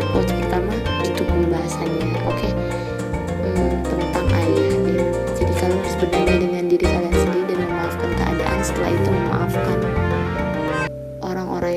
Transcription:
Already playing: upright bass G2
0.00 grand piano G3 G4 A#4, cuban tres C5
0.13 upright bass A#1, cuban tres A#4, cowbell, high conga, low agogo
0.28 grand piano F3 F4 F5, cuban tres D5, high conga
0.42 cowbell, low agogo, claves
0.56 grand piano A#3 A#4 D5, high conga
0.71 cuban tres A#4, cowbell, high conga, low agogo
0.84 upright bass F2, grand piano A#3 A#4 D5, cuban tres C5, high conga, low conga, low agogo, claves
0.99 grand piano F3 F4 F5, cuban tres A#4, cowbell, high conga, low conga, low agogo
1.14 grand piano A#3 A#4 D5, cuban tres D5, high conga
1.28 upright bass D#2, grand piano F3 F4 F5, cowbell, high conga, low timbale, low agogo, claves
1.43 cowbell, high conga, low agogo
1.56 grand piano G3 G4 G5, cowbell, high conga
1.71 cuban tres D#5, high conga, low agogo, claves
1.85 grand piano A#3 A#4 D#5, cuban tres D5, cowbell, high conga, low agogo
1.99 upright bass A#1, cuban tres D#5, high conga
2.14 grand piano G3 G4 G5, cuban tres D5, cowbell, high conga, low agogo, claves
2.28 grand piano A#3 A#4 D#5, cuban tres C5, high conga
2.42 upright bass A#1, cowbell, high conga, low agogo
2.57 grand piano F3 F4 F5, high conga
2.70 cowbell, high conga, low agogo, claves, maracas
2.85 grand piano A#3 A#4 D5, high conga
2.99 cowbell, high conga, low agogo, maracas
3.13 upright bass F2, grand piano A#3 A#4 D5, high conga, low conga, low agogo, claves, maracas
3.27 grand piano F3 F4 F5, cowbell, high conga, low conga, low agogo, maracas
3.42 grand piano A#3 A#4 D5, high conga
3.56 upright bass C2, grand piano F3 F4 F5, cowbell, high conga, low agogo, claves, maracas
3.70 cowbell, high conga, low agogo, maracas
3.84 grand piano D#3 D#4 D#5, cowbell, maracas
3.99 cuban tres D5, high conga, low agogo, claves
4.13 grand piano G3 G4 A#4, cuban tres C5, cowbell, high conga, low agogo, maracas
4.27 upright bass G2, cuban tres D5, high conga, maracas
4.41 grand piano D#3 D#4 D#5, cuban tres C5, cowbell, high conga, low agogo, claves, maracas
4.55 grand piano G3 G4 A#4, cuban tres A#4, high conga, maracas
4.69 upright bass A#1, cowbell, high conga, low timbale, low agogo, maracas
4.84 grand piano F3 F4 F5, high conga, maracas
4.98 cowbell, high conga, low agogo, claves, maracas
5.13 grand piano A#3 A#4 D5, high conga, maracas
5.27 cowbell, high conga, low agogo, maracas
5.41 upright bass F2, grand piano A#3 A#4 D5, high conga, low conga, low agogo, claves, maracas
5.55 grand piano F3 F4 F5, cuban tres D5, cowbell, high conga, low agogo, maracas
5.70 grand piano A#3 A#4 D5, cuban tres F4, high conga, maracas
5.84 upright bass D#2, grand piano F3 F4 F5, cuban tres A#4, cowbell, high conga, low agogo, claves, maracas
5.98 cuban tres D5, cowbell, high conga, low agogo, maracas
6.12 upright bass D#2, grand piano D#4 G4 A#4, cuban tres G4 A#4 D#5, cowbell, high conga, high timbale, claves, maracas
6.27 upright bass D#2, grand piano D#4 G4 A#4, cuban tres G4 A#4 D#5, cowbell, high conga, high timbale, claves, maracas
6.83 upright bass D#2, grand piano D#4 G4 A#4, cuban tres G4 A#4 D#5, cowbell, high conga, high timbale, claves, maracas
7.12 upright bass D#2, grand piano D#4 G4 A#4, cuban tres G4 A#4 D#5, cowbell, high conga, high timbale, claves, maracas
7.26 saxophone section A#2, cowbell, high conga, low agogo, claves
7.42 grand piano D4 D5 D6
7.54 saxophone section F3, horn section D4 G4, cowbell, high conga, low agogo
7.69 upright bass F2, horn section D4 F4, grand piano F4 F5 F6, high conga, low conga, low agogo, claves
7.83 saxophone section D3, cowbell, high conga, low conga, low agogo
7.98 grand piano A#3 A#4 A#5, horn section G4 A#4, high conga
8.12 upright bass C2, horn section F4, cowbell, high conga, low agogo, claves
8.16 horn section A#4
8.26 grand piano D#3 D#4 D#5, horn section G4, cowbell, high conga, low agogo
8.30 horn section A#4
8.40 grand piano D#3 D#4 D#5, saxophone section D#3, horn section G4, cowbell, high conga
8.44 horn section C5
8.54 horn section F4 A4, high conga, low agogo, claves
8.68 saxophone section A#3, grand piano A#3 A#4 A#5, horn section D#4 G4, cowbell, high conga, low agogo
8.83 upright bass G2, grand piano D#4 D#5 D#6, horn section G4 A#4, high conga
8.97 horn section G4 A#4, cowbell, high conga, low agogo, claves
9.11 upright bass C2, saxophone section G3, grand piano A#3 A#4 A#5, high conga
9.26 upright bass A#1, cowbell, high conga, low agogo
9.40 grand piano F4 F5 F6, high conga
9.54 saxophone section A#2, cowbell, low agogo, claves
9.68 grand piano D4 D5 D6, high conga
9.82 saxophone section F3, horn section D4 G4, cowbell, high conga, low agogo
9.96 upright bass F2, horn section D4 F4, grand piano F4 F5 F6, high conga, low conga, low agogo, claves
10.10 saxophone section D3, cowbell, high conga, low conga, low agogo
10.25 grand piano A#3 A#4 A#5, horn section G4 A#4, high conga
10.38 upright bass D#2, horn section F4 A#4, cowbell, high conga, low timbale, low agogo, claves
10.53 grand piano D#3 D#4 D#5, horn section G4 A#4, cowbell, low agogo
10.66 saxophone section D#3, grand piano D#3 D#4 D#5, horn section G4 C5, cowbell
10.80 high conga, low agogo, claves

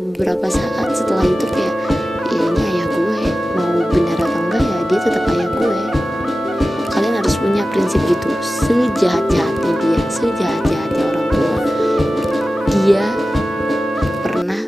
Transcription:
0.47 bagpipes A2 A3 D5
0.54 bagpipes C#5, concert bass drum, snare
0.72 snare
0.84 bagpipes E5 F#5
0.88 snare
1.05 snare
1.20 bagpipes D5, concert bass drum, snare
1.39 snare
1.55 bagpipes C#5, snare
1.85 bagpipes A4 E5
1.90 concert bass drum, snare
2.19 bagpipes B4 C#5
2.24 snare
2.30 bagpipes C#5
2.38 bagpipes B4, snare
2.48 bagpipes D5 E5
2.56 bagpipes C#5, concert bass drum, snare
2.91 snare
3.18 bagpipes D5
3.25 bagpipes C#5, concert bass drum, snare
3.42 snare
3.58 bagpipes E5, snare
3.76 snare
3.80 bagpipes E5 F#5
3.91 bagpipes D5, concert bass drum, snare
4.10 snare
4.22 bagpipes C#5 E5
4.26 snare
4.52 bagpipes F#5
4.59 bagpipes E5, concert bass drum, snare
4.92 bagpipes F#5
5.10 snare
5.25 bagpipes E5, concert bass drum, snare
5.39 bagpipes F#5 G#5
5.46 bagpipes E5
5.61 bagpipes F#5, snare
5.65 bagpipes D5 E5
5.88 bagpipes F#5
5.93 bagpipes C#5, concert bass drum, snare
6.11 snare
6.25 bagpipes E5, snare
6.44 snare
6.48 bagpipes E5 F#5
6.58 bagpipes D5, concert bass drum, snare
6.78 snare
6.88 bagpipes E5
6.92 bagpipes C#5, snare
7.22 bagpipes A4 E5
7.28 concert bass drum, snare
7.60 bagpipes B4, snare
7.78 snare
7.87 bagpipes D5
7.93 bagpipes C#5, concert bass drum, snare
8.28 snare
8.59 bagpipes C#5 E5, concert bass drum, snare
8.80 snare
8.96 bagpipes E5, snare
9.13 snare
9.30 bagpipes D5, concert bass drum, snare
9.43 bagpipes C#5 E5, snare
9.63 bagpipes B4, snare
9.76 bagpipes A4 C#5
9.81 snare
9.97 concert bass drum, snare
10.16 bagpipes B4 C#5
10.24 bagpipes A4
10.31 snare
10.48 snare
10.61 bagpipes B4, concert bass drum, snare
10.65 bagpipes G4
10.69 bagpipes A4
10.98 snare
11.30 bagpipes C#5, concert bass drum, snare
11.49 snare
11.58 bagpipes F#5
11.64 bagpipes E5, snare
11.83 snare
11.98 bagpipes D5, concert bass drum, snare
12.16 snare
12.32 bagpipes C#5, snare
12.41 bagpipes B4
12.46 bagpipes C#5
12.57 bagpipes B4 E5
12.66 bagpipes A4, concert bass drum, snare
13.00 bagpipes B4, snare
13.18 snare
13.34 bagpipes C#5, concert bass drum, snare
13.69 snare
13.98 bagpipes C#5 E5
14.02 concert bass drum, snare
14.19 snare
14.36 bagpipes E5, snare

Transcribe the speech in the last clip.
beberapa saat. Setelah itu kayak ya ini ayah gue. Mau benar atau enggak ya dia tetap ayah gue kalian harus punya prinsip gitu. Sejahat-jahatnya dia sejahat-jahatnya orang tua dia pernah